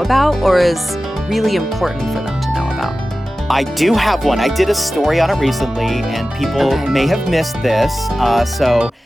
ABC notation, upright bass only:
X:1
M:4/4
L:1/8
Q:"Swing" 1/4=216
K:G
V:1 name="Upright bass" clef=bass
G,,,4 D,,4 | D,,4 A,,,4 | C,,4 G,,,4 | D,,4 A,,,4 |
D,,4 C,,2 B,,,2 | A,,,4 E,,,4 | D,,2 C,,2 B,,,2 A,,,2 | G,,,4 D,,4 |]